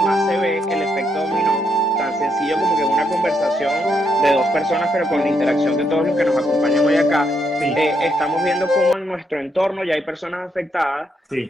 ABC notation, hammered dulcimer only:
X:1
M:2/4
L:1/8
Q:1/4=94
K:none
V:1 name="Hammered dulcimer" clef=bass
G,4 | A,,4 | A,,4 | G,4 |
D, A, D2 | D,4- | D,2 z2 |]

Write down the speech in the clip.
más se ve el efecto dominó, tan sencillo como que una conversación de dos personas, pero con la interacción de todos los que nos acompañan hoy acá, sí. eh, estamos viendo cómo en nuestro entorno ya hay personas afectadas sí.